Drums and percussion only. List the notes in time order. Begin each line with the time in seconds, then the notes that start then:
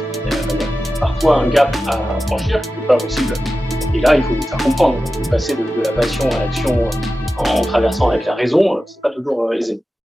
0.14 closed hi-hat
0.32 snare
0.43 snare, shaker
0.50 closed hi-hat
0.60 snare
0.85 closed hi-hat
0.95 shaker
1.03 kick
1.21 closed hi-hat
1.56 closed hi-hat
1.74 snare
1.85 shaker
1.92 closed hi-hat
2.20 shaker
2.28 kick, closed hi-hat
2.38 shaker
2.46 kick
2.64 closed hi-hat
3.00 closed hi-hat
3.17 snare
3.28 snare, shaker
3.35 closed hi-hat
3.46 snare
3.71 closed hi-hat
3.81 shaker
3.89 kick
4.06 closed hi-hat
4.42 closed hi-hat
4.60 snare
4.71 shaker
4.78 closed hi-hat
5.06 shaker
5.13 closed hi-hat
5.24 shaker
5.31 kick
5.49 closed hi-hat
5.85 closed hi-hat
6.03 snare
6.13 snare, shaker
6.21 closed hi-hat
6.31 snare
6.56 closed hi-hat
6.67 shaker
6.74 kick
6.92 closed hi-hat
7.03 snare
7.28 kick, closed hi-hat
7.39 shaker
7.46 snare
7.56 shaker
7.63 closed hi-hat
7.92 shaker
7.99 kick